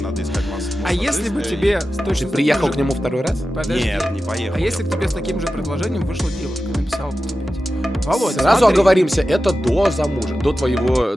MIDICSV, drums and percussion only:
0, 0, Header, 1, 2, 480
1, 0, Start_track
1, 0, Key_signature, -3, "minor"
1, 0, Tempo, 365854
1, 450, Time_signature, 4, 2, 24, 8
1, 14462, End_track
2, 0, Start_track
2, 0, Title_t, "Drums"
2, 211, Note_on_c, 9, 42, 35
2, 211, Note_on_c, 9, 45, 51
2, 343, Note_off_c, 9, 42, 0
2, 343, Note_off_c, 9, 45, 0
2, 451, Note_on_c, 9, 36, 125
2, 453, Note_on_c, 9, 42, 78
2, 582, Note_off_c, 9, 36, 0
2, 584, Note_off_c, 9, 42, 0
2, 933, Note_on_c, 9, 42, 62
2, 1064, Note_off_c, 9, 42, 0
2, 1172, Note_on_c, 9, 36, 100
2, 1174, Note_on_c, 9, 42, 33
2, 1303, Note_off_c, 9, 36, 0
2, 1305, Note_off_c, 9, 42, 0
2, 1411, Note_on_c, 9, 38, 124
2, 1411, Note_on_c, 9, 42, 81
2, 1543, Note_off_c, 9, 38, 0
2, 1543, Note_off_c, 9, 42, 0
2, 1651, Note_on_c, 9, 42, 35
2, 1782, Note_off_c, 9, 42, 0
2, 1890, Note_on_c, 9, 42, 67
2, 2022, Note_off_c, 9, 42, 0
2, 2130, Note_on_c, 9, 45, 49
2, 2131, Note_on_c, 9, 36, 62
2, 2261, Note_off_c, 9, 45, 0
2, 2262, Note_off_c, 9, 36, 0
2, 2369, Note_on_c, 9, 42, 82
2, 2501, Note_off_c, 9, 42, 0
2, 2611, Note_on_c, 9, 38, 62
2, 2742, Note_off_c, 9, 38, 0
2, 2750, Note_on_c, 9, 36, 108
2, 2851, Note_on_c, 9, 42, 61
2, 2881, Note_off_c, 9, 36, 0
2, 2982, Note_off_c, 9, 42, 0
2, 3090, Note_on_c, 9, 42, 37
2, 3221, Note_off_c, 9, 42, 0
2, 3333, Note_on_c, 9, 38, 118
2, 3333, Note_on_c, 9, 42, 77
2, 3464, Note_off_c, 9, 38, 0
2, 3464, Note_off_c, 9, 42, 0
2, 3470, Note_on_c, 9, 45, 76
2, 3573, Note_on_c, 9, 42, 37
2, 3602, Note_off_c, 9, 45, 0
2, 3704, Note_off_c, 9, 42, 0
2, 3711, Note_on_c, 9, 45, 53
2, 3813, Note_on_c, 9, 42, 64
2, 3842, Note_off_c, 9, 45, 0
2, 3944, Note_off_c, 9, 42, 0
2, 4053, Note_on_c, 9, 45, 49
2, 4184, Note_off_c, 9, 45, 0
2, 4291, Note_on_c, 9, 36, 122
2, 4291, Note_on_c, 9, 42, 82
2, 4422, Note_off_c, 9, 36, 0
2, 4422, Note_off_c, 9, 42, 0
2, 4772, Note_on_c, 9, 42, 65
2, 4903, Note_off_c, 9, 42, 0
2, 5010, Note_on_c, 9, 42, 37
2, 5012, Note_on_c, 9, 36, 101
2, 5141, Note_off_c, 9, 42, 0
2, 5143, Note_off_c, 9, 36, 0
2, 5250, Note_on_c, 9, 38, 106
2, 5250, Note_on_c, 9, 42, 78
2, 5294, Note_off_c, 9, 38, 0
2, 5294, Note_on_c, 9, 38, 90
2, 5328, Note_off_c, 9, 38, 0
2, 5328, Note_on_c, 9, 38, 76
2, 5381, Note_off_c, 9, 42, 0
2, 5459, Note_off_c, 9, 38, 0
2, 5489, Note_on_c, 9, 42, 17
2, 5534, Note_off_c, 9, 42, 0
2, 5534, Note_on_c, 9, 42, 19
2, 5570, Note_off_c, 9, 42, 0
2, 5570, Note_on_c, 9, 42, 21
2, 5628, Note_off_c, 9, 42, 0
2, 5628, Note_on_c, 9, 42, 24
2, 5650, Note_off_c, 9, 42, 0
2, 5650, Note_on_c, 9, 42, 27
2, 5696, Note_off_c, 9, 42, 0
2, 5696, Note_on_c, 9, 42, 33
2, 5731, Note_off_c, 9, 42, 0
2, 5731, Note_on_c, 9, 42, 68
2, 5862, Note_off_c, 9, 42, 0
2, 5970, Note_on_c, 9, 45, 54
2, 5973, Note_on_c, 9, 36, 60
2, 6101, Note_off_c, 9, 45, 0
2, 6104, Note_off_c, 9, 36, 0
2, 6212, Note_on_c, 9, 42, 83
2, 6344, Note_off_c, 9, 42, 0
2, 6454, Note_on_c, 9, 38, 61
2, 6454, Note_on_c, 9, 42, 39
2, 6585, Note_off_c, 9, 38, 0
2, 6585, Note_off_c, 9, 42, 0
2, 6590, Note_on_c, 9, 36, 103
2, 6594, Note_on_c, 9, 45, 38
2, 6696, Note_on_c, 9, 42, 70
2, 6721, Note_off_c, 9, 36, 0
2, 6726, Note_off_c, 9, 45, 0
2, 6827, Note_off_c, 9, 42, 0
2, 6934, Note_on_c, 9, 42, 38
2, 7065, Note_off_c, 9, 42, 0
2, 7172, Note_on_c, 9, 38, 119
2, 7172, Note_on_c, 9, 42, 79
2, 7303, Note_off_c, 9, 38, 0
2, 7303, Note_off_c, 9, 42, 0
2, 7310, Note_on_c, 9, 45, 85
2, 7410, Note_on_c, 9, 42, 39
2, 7441, Note_off_c, 9, 45, 0
2, 7541, Note_off_c, 9, 42, 0
2, 7549, Note_on_c, 9, 45, 53
2, 7650, Note_on_c, 9, 42, 70
2, 7680, Note_off_c, 9, 45, 0
2, 7781, Note_off_c, 9, 42, 0
2, 7888, Note_on_c, 9, 45, 54
2, 7890, Note_on_c, 9, 36, 61
2, 8019, Note_off_c, 9, 45, 0
2, 8021, Note_off_c, 9, 36, 0
2, 8126, Note_on_c, 9, 42, 87
2, 8126, Note_on_c, 9, 49, 77
2, 8129, Note_on_c, 9, 36, 122
2, 8257, Note_off_c, 9, 42, 0
2, 8257, Note_off_c, 9, 49, 0
2, 8260, Note_off_c, 9, 36, 0
2, 8607, Note_on_c, 9, 42, 66
2, 8738, Note_off_c, 9, 42, 0
2, 8848, Note_on_c, 9, 42, 38
2, 8849, Note_on_c, 9, 36, 105
2, 8979, Note_off_c, 9, 42, 0
2, 8981, Note_off_c, 9, 36, 0
2, 9087, Note_on_c, 9, 38, 123
2, 9087, Note_on_c, 9, 42, 84
2, 9218, Note_off_c, 9, 38, 0
2, 9218, Note_off_c, 9, 42, 0
2, 9329, Note_on_c, 9, 42, 17
2, 9408, Note_off_c, 9, 42, 0
2, 9408, Note_on_c, 9, 42, 24
2, 9488, Note_off_c, 9, 42, 0
2, 9488, Note_on_c, 9, 42, 29
2, 9565, Note_off_c, 9, 42, 0
2, 9565, Note_on_c, 9, 42, 73
2, 9696, Note_off_c, 9, 42, 0
2, 9809, Note_on_c, 9, 36, 67
2, 9809, Note_on_c, 9, 45, 52
2, 9940, Note_off_c, 9, 36, 0
2, 9940, Note_off_c, 9, 45, 0
2, 10048, Note_on_c, 9, 42, 84
2, 10179, Note_off_c, 9, 42, 0
2, 10289, Note_on_c, 9, 38, 65
2, 10420, Note_off_c, 9, 38, 0
2, 10427, Note_on_c, 9, 36, 108
2, 10528, Note_on_c, 9, 42, 67
2, 10558, Note_off_c, 9, 36, 0
2, 10659, Note_off_c, 9, 42, 0
2, 10770, Note_on_c, 9, 42, 39
2, 10901, Note_off_c, 9, 42, 0
2, 11006, Note_on_c, 9, 38, 123
2, 11006, Note_on_c, 9, 42, 82
2, 11137, Note_off_c, 9, 38, 0
2, 11137, Note_off_c, 9, 42, 0
2, 11145, Note_on_c, 9, 45, 78
2, 11248, Note_on_c, 9, 42, 40
2, 11276, Note_off_c, 9, 45, 0
2, 11379, Note_off_c, 9, 42, 0
2, 11389, Note_on_c, 9, 45, 55
2, 11490, Note_on_c, 9, 42, 71
2, 11520, Note_off_c, 9, 45, 0
2, 11622, Note_off_c, 9, 42, 0
2, 11730, Note_on_c, 9, 45, 51
2, 11861, Note_off_c, 9, 45, 0
2, 11969, Note_on_c, 9, 36, 127
2, 11970, Note_on_c, 9, 42, 85
2, 12100, Note_off_c, 9, 36, 0
2, 12101, Note_off_c, 9, 42, 0
2, 12450, Note_on_c, 9, 42, 67
2, 12581, Note_off_c, 9, 42, 0
2, 12689, Note_on_c, 9, 36, 108
2, 12690, Note_on_c, 9, 42, 38
2, 12820, Note_off_c, 9, 36, 0
2, 12821, Note_off_c, 9, 42, 0
2, 12927, Note_on_c, 9, 38, 127
2, 13058, Note_off_c, 9, 38, 0
2, 13172, Note_on_c, 9, 42, 39
2, 13303, Note_off_c, 9, 42, 0
2, 13409, Note_on_c, 9, 42, 68
2, 13540, Note_off_c, 9, 42, 0
2, 13648, Note_on_c, 9, 45, 48
2, 13650, Note_on_c, 9, 36, 67
2, 13780, Note_off_c, 9, 45, 0
2, 13781, Note_off_c, 9, 36, 0
2, 13888, Note_on_c, 9, 42, 80
2, 14019, Note_off_c, 9, 42, 0
2, 14130, Note_on_c, 9, 38, 66
2, 14261, Note_off_c, 9, 38, 0
2, 14269, Note_on_c, 9, 36, 111
2, 14370, Note_on_c, 9, 42, 65
2, 14400, Note_off_c, 9, 36, 0
2, 14462, Note_off_c, 9, 42, 0
2, 14462, End_track
0, 0, End_of_file